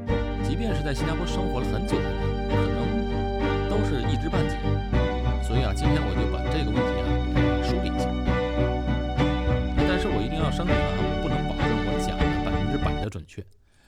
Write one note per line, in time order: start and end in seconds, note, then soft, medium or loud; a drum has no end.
0.08 4.96 G1 medium
0.08 0.17 G1 medium
0.08 0.17 G2 soft
0.08 4.90 G3 medium
0.08 4.90 A#3 medium
0.08 0.30 D4 soft
0.08 0.37 D4 soft
0.08 4.90 G4 medium
0.08 0.29 A#4 soft
0.08 0.37 A#4 medium
0.08 4.90 D5 medium
0.08 4.90 G5 soft
0.08 taiko medium
0.38 0.47 G1 soft
0.38 0.47 G2 soft
0.38 0.47 D4 soft
0.38 0.46 A#4 soft
0.68 0.77 G1 soft
0.68 0.78 G2 soft
0.68 0.77 D4 soft
0.68 0.76 A#4 soft
0.98 1.08 G1 medium
0.98 1.08 G2 medium
0.98 1.28 D4 medium
0.98 1.27 A#4 soft
1.29 1.38 G1 soft
1.29 1.38 G2 soft
1.29 1.38 D4 soft
1.29 1.51 D4 soft
1.29 1.37 A#4 soft
1.29 1.51 A#4 soft
1.60 1.68 G1 soft
1.60 1.69 G2 soft
1.60 1.68 D4 soft
1.60 1.68 A#4 soft
1.89 1.99 G1 medium
1.89 1.99 G2 medium
1.89 2.19 D4 medium
1.89 2.18 A#4 medium
2.20 2.29 G1 soft
2.20 2.29 G2 soft
2.20 2.29 D4 soft
2.20 2.28 A#4 soft
2.50 2.60 G1 medium
2.50 2.59 G2 medium
2.50 2.72 D4 soft
2.50 2.79 D4 medium
2.50 2.78 A#4 medium
2.50 2.72 A#4 soft
2.79 2.89 G1 soft
2.79 2.90 G2 soft
2.79 2.90 D4 soft
2.79 2.87 A#4 soft
3.10 3.20 G1 soft
3.10 3.20 G2 soft
3.10 3.20 D4 soft
3.10 3.18 A#4 soft
3.40 3.50 G1 medium
3.40 3.51 G2 medium
3.40 3.71 D4 medium
3.40 3.69 A#4 medium
3.71 3.81 G1 soft
3.71 3.81 G2 soft
3.71 3.94 D4 medium
3.71 3.81 D4 soft
3.71 3.79 A#4 medium
3.71 3.94 A#4 medium
4.02 4.11 G1 soft
4.02 4.11 G2 soft
4.02 4.11 D4 soft
4.02 4.10 A#4 soft
4.32 4.41 G1 medium
4.32 4.41 G2 medium
4.32 4.61 D4 medium
4.32 4.61 A#4 medium
4.62 4.71 G1 soft
4.62 4.72 G2 soft
4.62 4.72 D4 medium
4.62 4.70 A#4 medium
4.93 5.02 B1 medium
4.93 9.79 B1 medium
4.93 5.02 B2 medium
4.93 9.77 F#3 medium
4.93 9.79 B3 medium
4.93 5.15 D4 medium
4.93 5.22 D4 medium
4.93 9.77 D4 medium
4.93 5.15 F#4 medium
4.93 5.21 B4 medium
4.93 9.75 D5 medium
4.93 9.75 F#5 medium
4.93 taiko medium
5.23 5.32 B1 soft
5.23 5.32 B2 soft
5.23 5.32 D4 soft
5.23 5.31 B4 soft
5.54 5.62 B1 soft
5.54 5.62 B2 medium
5.54 5.62 D4 soft
5.54 5.62 B4 soft
5.84 5.93 B1 medium
5.84 5.92 B2 medium
5.84 6.13 D4 medium
5.84 6.13 B4 medium
5.84 taiko medium
6.15 6.23 B1 soft
6.15 6.23 B2 medium
6.15 6.36 D4 medium
6.15 6.23 D4 medium
6.15 6.36 F#4 medium
6.15 6.23 B4 soft
6.45 6.53 B1 soft
6.45 6.53 B2 medium
6.45 6.53 D4 medium
6.45 6.54 B4 soft
6.75 6.83 B1 medium
6.75 6.83 B2 medium
6.75 7.04 D4 medium
6.75 7.04 B4 medium
7.06 7.14 B1 medium
7.06 7.14 B2 soft
7.06 7.14 D4 medium
7.06 7.14 B4 medium
7.36 7.44 B1 medium
7.36 7.44 B2 medium
7.36 7.57 D4 medium
7.36 7.64 D4 medium
7.36 7.57 F#4 medium
7.36 7.64 B4 medium
7.36 taiko medium
7.66 7.74 B1 medium
7.66 7.75 B2 medium
7.66 7.74 D4 soft
7.66 7.76 B4 soft
7.97 8.05 B1 medium
7.97 8.05 B2 medium
7.97 8.05 D4 medium
7.97 8.06 B4 soft
8.27 8.35 B1 medium
8.27 8.35 B2 medium
8.27 8.55 D4 medium
8.27 8.56 B4 medium
8.27 taiko medium
8.57 8.65 B1 medium
8.57 8.65 B2 medium
8.57 8.78 D4 medium
8.57 8.65 D4 medium
8.57 8.78 F#4 medium
8.57 8.67 B4 medium
8.87 8.95 B1 medium
8.87 8.96 B2 soft
8.87 8.95 D4 medium
8.87 8.95 B4 soft
8.87 taiko high medium
9.18 9.26 B1 medium
9.18 9.26 B2 medium
9.18 9.46 D4 medium
9.18 9.46 B4 medium
9.18 taiko mid medium
9.48 9.56 B1 medium
9.48 9.56 B2 medium
9.48 9.56 D4 medium
9.48 9.56 B4 medium
9.48 taiko low medium
9.78 13.04 D1 medium
9.78 9.86 D2 medium
9.78 9.86 D3 medium
9.78 13.04 F#3 medium
9.78 13.04 A3 medium
9.78 9.99 D4 medium
9.78 10.06 D4 medium
9.78 13.04 D4 medium
9.78 9.99 F#4 medium
9.78 10.07 A4 medium
9.78 13.04 D5 medium
9.78 13.04 F#5 medium
9.78 taiko medium
10.08 10.17 D2 medium
10.08 10.17 D3 medium
10.08 10.16 D4 soft
10.08 10.18 A4 soft
10.39 10.47 D2 medium
10.39 10.47 D3 medium
10.39 10.47 D4 soft
10.39 10.48 A4 soft
10.69 10.77 D2 medium
10.69 10.77 D3 medium
10.69 10.98 D4 medium
10.69 10.97 A4 medium
10.69 taiko medium
10.99 11.08 D2 soft
10.99 11.08 D3 medium
10.99 11.21 D4 medium
10.99 11.08 D4 medium
10.99 11.20 F#4 medium
10.99 11.08 A4 medium
11.30 11.38 D2 medium
11.30 11.38 D3 medium
11.30 11.38 D4 medium
11.30 11.38 A4 medium
11.60 11.68 D2 medium
11.60 11.69 D3 medium
11.60 11.88 D4 medium
11.60 11.88 A4 medium
11.91 11.99 D2 medium
11.91 11.99 D3 soft
11.91 11.99 D4 medium
11.91 11.99 A4 medium
12.20 12.29 D2 medium
12.20 12.29 D3 medium
12.20 12.49 D4 medium
12.20 12.42 D4 medium
12.20 12.42 F#4 medium
12.20 12.49 A4 medium
12.20 taiko medium
12.51 12.60 D2 soft
12.51 12.60 D3 medium
12.51 12.59 D4 soft
12.51 12.59 A4 soft
12.81 12.90 D2 medium
12.81 12.90 D3 soft
12.81 12.89 D4 soft
12.81 12.90 A4 soft